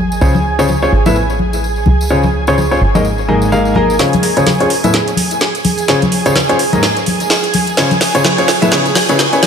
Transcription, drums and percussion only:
0.12 tambourine
0.21 tambourine
0.35 tambourine, high conga
0.59 tambourine
0.69 tambourine, high conga
0.82 tambourine
1.06 tambourine, high conga
1.16 tambourine
1.30 tambourine
1.39 high conga
1.53 tambourine
1.64 tambourine
1.76 tambourine
1.86 high conga
2.01 tambourine
2.09 tambourine
2.23 tambourine, high conga
2.47 tambourine
2.58 tambourine, high conga
2.72 tambourine
2.95 tambourine, high conga
3.05 tambourine
3.18 tambourine
3.28 high conga
3.42 tambourine
3.52 tambourine
3.65 tambourine
3.75 high conga
3.90 tambourine
3.99 snare, closed hi-hat, tambourine
4.13 closed hi-hat, tambourine, high conga
4.23 open hi-hat
4.37 closed hi-hat, tambourine
4.46 snare, closed hi-hat, tambourine, high conga
4.60 closed hi-hat, tambourine
4.70 open hi-hat
4.84 closed hi-hat, tambourine, high conga
4.94 snare, closed hi-hat, tambourine
5.08 closed hi-hat, tambourine
5.17 open hi-hat, high conga
5.31 closed hi-hat, tambourine
5.41 snare, closed hi-hat, tambourine
5.55 closed hi-hat, tambourine
5.65 open hi-hat, high conga
5.78 closed hi-hat, tambourine
5.88 snare, closed hi-hat, tambourine
6.02 closed hi-hat, tambourine, high conga
6.12 open hi-hat
6.26 closed hi-hat, tambourine
6.35 snare, closed hi-hat, tambourine, high conga
6.49 closed hi-hat, tambourine
6.59 open hi-hat
6.73 closed hi-hat, tambourine, high conga
6.83 snare, closed hi-hat, tambourine
6.97 closed hi-hat, tambourine
7.06 open hi-hat, high conga
7.20 closed hi-hat, tambourine
7.30 snare, closed hi-hat, tambourine
7.43 closed hi-hat, tambourine
7.54 open hi-hat, high conga
7.67 closed hi-hat, tambourine
7.77 snare, closed hi-hat, tambourine
7.91 closed hi-hat, tambourine, high conga
8.01 snare, open hi-hat
8.15 closed hi-hat, tambourine
8.24 snare, closed hi-hat, tambourine, high conga
8.38 closed hi-hat, tambourine
8.48 snare, open hi-hat
8.62 closed hi-hat, tambourine, high conga
8.72 snare, closed hi-hat, tambourine
8.86 closed hi-hat, tambourine
8.95 snare, open hi-hat, high conga
9.09 closed hi-hat, tambourine
9.19 snare, closed hi-hat, tambourine
9.32 closed hi-hat, tambourine
9.43 snare, open hi-hat, high conga

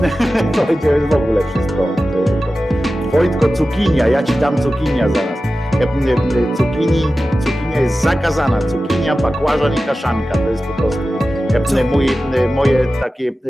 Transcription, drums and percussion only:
0.11 high woodblock
0.25 snare, cabasa
0.53 snare, closed hi-hat, high woodblock
0.82 cabasa
1.11 kick, closed hi-hat, high woodblock
1.40 cabasa
1.55 kick, high woodblock
1.69 cross-stick, closed hi-hat
1.98 kick, cabasa, high woodblock
2.26 kick, closed hi-hat
2.42 high woodblock
2.55 cabasa
2.71 kick
2.84 snare, closed hi-hat, high woodblock
3.13 cabasa
3.42 kick, closed hi-hat, high woodblock
3.71 cabasa
3.86 kick, high woodblock
3.99 cross-stick, closed hi-hat
4.28 snare, cabasa, high woodblock
4.57 kick, closed hi-hat
4.72 high woodblock
4.86 snare, cabasa
5.15 snare, closed hi-hat, high woodblock
5.44 cabasa
5.73 kick, closed hi-hat, high woodblock
6.01 cabasa
6.17 kick, high woodblock
6.30 cross-stick, closed hi-hat
6.59 kick, cabasa, high woodblock
6.88 kick, closed hi-hat
7.04 high woodblock
7.17 snare, cabasa
7.32 kick
7.46 cross-stick, snare, closed hi-hat, high woodblock
7.75 cabasa
8.03 kick, closed hi-hat, high woodblock
8.32 cabasa
8.47 kick, high woodblock
8.61 cross-stick, closed hi-hat
8.90 snare, cabasa, high woodblock
9.19 kick, closed hi-hat
9.34 high woodblock
9.48 snare, cabasa
9.77 snare, closed hi-hat, high woodblock
10.05 cabasa
10.34 kick, closed hi-hat, high woodblock
10.63 cabasa
10.78 kick, high woodblock
10.92 cross-stick, closed hi-hat
11.21 kick, cabasa, high woodblock
11.49 kick, closed hi-hat
11.65 high woodblock
11.78 cabasa
11.94 kick
12.07 snare, closed hi-hat, high woodblock
12.36 cabasa
12.65 kick, closed hi-hat, high woodblock
12.94 cabasa

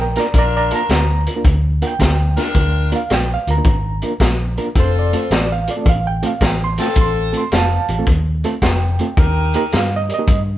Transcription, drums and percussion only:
0.16 snare, closed hi-hat
0.34 kick, closed hi-hat
0.71 closed hi-hat
0.89 snare, closed hi-hat
1.26 closed hi-hat
1.45 kick, closed hi-hat
1.82 closed hi-hat
2.00 kick, snare, closed hi-hat
2.37 snare, closed hi-hat
2.55 kick, closed hi-hat
2.92 closed hi-hat
3.10 snare, closed hi-hat
3.47 closed hi-hat
3.65 kick, closed hi-hat
4.02 closed hi-hat
4.20 kick, snare, closed hi-hat
4.57 closed hi-hat
4.75 kick, closed hi-hat
5.13 closed hi-hat
5.31 snare, closed hi-hat
5.67 closed hi-hat
5.86 kick, closed hi-hat
6.23 closed hi-hat
6.41 kick, snare, closed hi-hat
6.78 snare, closed hi-hat
6.96 kick, closed hi-hat
7.33 closed hi-hat
7.52 snare, closed hi-hat
7.88 closed hi-hat
8.07 kick, closed hi-hat
8.44 closed hi-hat
8.62 kick, snare, closed hi-hat
8.99 closed hi-hat
9.17 kick, closed hi-hat
9.54 closed hi-hat
9.72 snare, closed hi-hat
10.09 closed hi-hat
10.28 kick, closed hi-hat

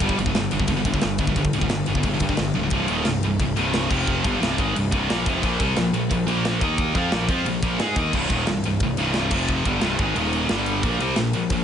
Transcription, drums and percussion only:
0.00 kick, ride
0.09 kick
0.19 ride
0.26 kick
0.35 snare, ride
0.51 ride
0.60 kick
0.68 kick, ride
0.85 kick, ride
0.94 kick
1.01 snare, ride
1.18 kick, ride
1.27 kick
1.36 kick, ride
1.45 kick
1.53 ride
1.61 kick
1.69 snare, ride
1.86 ride
1.95 kick
2.03 kick, ride
2.20 kick, ride
2.29 kick
2.37 snare, ride
2.54 high tom
2.70 kick, ride
2.88 ride
3.05 snare, ride
3.23 ride
3.40 kick, ride
3.57 ride
3.73 snare, ride
3.91 kick, crash
4.07 kick
4.24 kick, ride
4.43 snare, ride
4.58 kick, ride
4.76 ride
4.92 kick, ride
5.10 snare, ride
5.26 kick, ride
5.43 kick, ride
5.60 kick, ride
5.76 snare, ride
5.94 ride
6.11 kick, ride
6.28 ride
6.45 snare, ride
6.61 kick, ride
6.78 kick, ride
6.95 kick, ride
7.12 snare, ride
7.28 kick, ride
7.46 ride
7.63 kick, ride
7.79 snare, ride
7.96 kick, ride
8.13 kick, crash
8.30 kick, ride
8.47 snare, ride
8.64 ride
8.80 kick, ride
8.97 ride
9.14 snare, ride
9.31 kick, crash
9.49 kick
9.65 kick, ride
9.81 snare, ride
9.99 kick, ride
10.16 ride
10.33 ride
10.49 snare, ride
10.66 ride
10.83 kick, ride
11.00 ride
11.16 snare, ride
11.33 ride
11.50 kick, ride

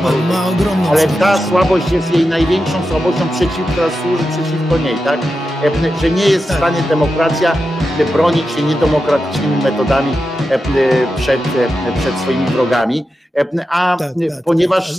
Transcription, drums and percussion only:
0.08 snare, ride
0.33 ride
0.58 kick, snare, ride
0.84 ride
1.09 snare, ride
1.36 ride
1.61 kick, snare, ride
1.87 kick, ride
2.14 snare, ride
2.39 kick, ride
2.66 snare, ride
2.91 kick, ride
3.16 snare, ride
3.42 kick, ride
3.67 kick, snare, crash
3.93 ride
4.19 snare, ride
4.45 ride
4.70 kick, snare, ride
4.96 ride
5.22 snare, ride
5.48 ride
5.74 kick, snare, ride
6.00 kick, ride
6.26 snare, ride
6.51 kick, ride
6.79 snare, ride
7.03 kick, ride
7.29 snare, ride
7.54 kick, ride
7.80 kick, snare, crash
8.07 ride
8.32 snare, ride
8.58 ride
8.84 kick, snare, ride
9.09 ride
9.34 snare, ride
9.61 ride
9.87 kick, snare, ride
10.13 kick, ride
10.38 snare, ride
10.64 kick, ride
10.91 snare, ride
11.17 kick, ride
11.44 snare, ride
11.69 kick, ride
11.95 kick, snare, crash
12.22 ride
12.47 snare, ride
12.73 ride

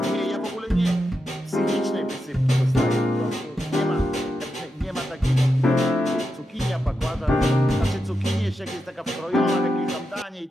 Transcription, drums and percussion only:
0.02 snare
0.44 brush sweep, snare
0.85 snare
1.26 brush sweep, snare
1.67 snare
2.08 brush sweep, snare
2.49 snare
2.76 snare
2.90 brush sweep, snare
3.31 snare
3.59 snare
3.72 brush sweep, snare
4.13 snare
4.40 snare
4.53 brush sweep, snare
4.95 snare
5.23 snare
5.36 brush sweep, snare
5.77 snare
6.05 snare
6.18 brush sweep, snare
6.59 snare
7.01 brush sweep, snare
7.41 snare
7.69 snare
7.83 brush sweep, snare
8.24 snare
8.66 brush sweep, snare
9.06 snare
9.47 brush sweep, snare
9.88 snare
10.16 snare

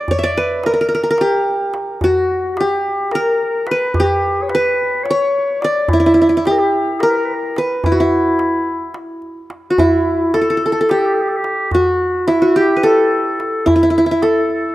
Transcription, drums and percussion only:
0.08 darbuka dum
0.64 darbuka tek
0.91 darbuka ka
1.18 darbuka tek
1.32 darbuka ka
1.46 darbuka ka
1.74 darbuka tek
2.01 darbuka dum
2.29 darbuka ka
2.57 darbuka tek
3.11 darbuka tek
3.67 darbuka tek
3.94 darbuka dum
4.22 darbuka ka
4.49 darbuka tek
5.06 darbuka tek
5.62 darbuka tek
5.88 darbuka dum
6.45 darbuka tek
7.00 darbuka tek
7.56 darbuka tek
7.84 darbuka dum
8.39 darbuka tek
8.94 darbuka tek
9.22 darbuka ka
9.50 darbuka tek
9.78 darbuka dum
10.34 darbuka tek
10.61 darbuka ka
10.89 darbuka tek
11.44 darbuka tek
11.71 darbuka dum
12.28 darbuka tek
12.56 darbuka ka
12.84 darbuka tek
13.40 darbuka tek
13.67 darbuka dum
14.22 darbuka tek
14.51 darbuka ka

